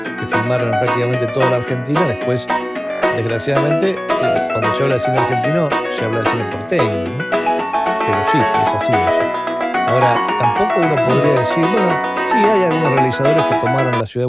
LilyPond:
<<
  \new Staff \with { instrumentName = "Resonator guitar played with a steel bar" } { \time 4/4 \key b \mixolydian \tempo 4 = 223 dis'8 fis'8 b'8 dis''8 dis''8 fis''8 r4 | dis''8 d''8 dis''4 b'4. dis''8 | r2 dis''8 d''8 dis''4 | b'4. e''8 r8 cis''8 dis''8 f''8 |
fis''8 e''8 dis''8 cis''8 dis''8 fis''8 gis''8 fis''8 | dis''4. cis''8 b'8 gis'8 a'8 gis'8~ | gis'8 r2 b'8 e''8 gis''8 | a''8 gis''8 fis''8 e''8 fis''8 a'8 cis''8 fis''8 |
gis''8 e''8 fis''8 dis''8 e''8 r4 f''8 | fis''8 e''8 gis''8 b''8 ais''8 gis''8 fis''8 e''8 | fis''8 e''8 dis''8 cis''8 dis''8 cis''8 b'8 a'8 | b'4. r2 a''8 |
gis''8 b'8 e''8 gis''8 gis''8 fis''8 e''8 d''8 | }
  \new Staff \with { instrumentName = "Five-string banjo" } { \time 4/4 \key b \mixolydian r4 <b dis' fis'>8 r4. <b dis' fis'>8 r8 | r4 <b dis' fis'>8 r4. <b dis' fis'>8 r8 | r4 <b dis' fis'>8 r4. <b dis' fis'>8 r8 | r4 <b e'>8 r4. <b e'>8 r8 |
r4 <b dis' fis'>8 r4. <b dis' fis'>8 r8 | r4 <b dis' fis'>8 r4. <b dis' fis'>8 r8 | r4 <b e'>8 r4. <b e'>8 r8 | fis'8 a8 fis'8 a8 cis'8 a'8 fis'8 a8 |
e'8 e'8 b8 e'8 e'8 b8 e'8 e'8 | fis'8 cis'8 ais8 fis'8 fis'8 ais8 fis'8 fis'8 | e'8 e'8 b8 e'8 dis'8 fis'8 b8 dis'8 | fis'8 b8 dis'8 a'8 fis'4 b8 fis'8 |
e'4 e'8 b8 e'8 e'8 e'8 b8 | }
  \new Staff \with { instrumentName = "Steel-string acoustic guitar" } { \time 4/4 \key b \mixolydian << { r4 <fis b dis' fis'>4 r4 <fis b dis' fis'>4 | r4 <fis b dis' fis'>8 <dis' fis'>8 r4 <fis b dis' fis'>8 <dis' fis'>8 | r4 <fis b dis' fis'>8 <dis' fis'>8 r4 <fis b dis' fis'>8 <dis' fis'>8 | r4 <e gis b e'>8 <b e'>8 r4 <e gis b e'>4 |
r4 <fis b dis' fis'>4 r4 <fis b dis' fis'>8 <dis' fis'>8 | r4 <fis b dis' fis'>8 <dis' fis'>8 r4 <fis b dis' fis'>8 <dis' fis'>8 | r4 <e gis b e'>8 <b e'>8 r4 <e gis b e'>4 | r4 <fis a cis' fis'>4 r4 <fis a cis' fis'>4 |
r4 <e gis b e'>4 r2 | r4 <fis ais cis' fis'>8 <cis' fis'>8 r2 | r4 <e b e' fis'>4 r4 <fis b dis' fis'>4 | r4 <fis b dis' fis'>8 <dis' fis'>8 r4 <fis b dis' fis'>4 |
r4 <e gis b e'>4 r2 | } \\ { b,2 fis,2 | b,2 fis,2 | b,2 fis,2 | e,2 b,2 |
b,2 fis,2 | b,2 fis,2 | e,2 b,2 | fis,2 cis2 |
e,2 b,4 e,4 | fis,2 gis,4 ais,4 | b,2 b,2 | fis,2 b,2 |
e,2 gis,4 a,4 | } >> }
  \new Staff \with { instrumentName = "Upright bass" } { \clef bass \time 4/4 \key b \mixolydian b,,2 fis,,2 | b,,2 fis,,2 | b,,2 fis,,2 | e,2 b,,2 |
b,,2 fis,,2 | b,,2 fis,,2 | e,2 b,,2 | fis,,2 cis,2 |
e,,2 b,,2 | fis,,2 gis,,4 ais,,4 | b,,2 b,,2 | fis,2 b,,2 |
e,2 b,,2 | }
>>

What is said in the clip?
que filmaron en prácticamente toda la Argentina, después, desgraciadamente, el- cuando se habla de cine argentino, se habla de cine porteño, ¿no? Pero sí, es así eso. Ahora, tampoco uno podría decir, bueno, sí, hay algunos realizadores que tomaron la ciudad de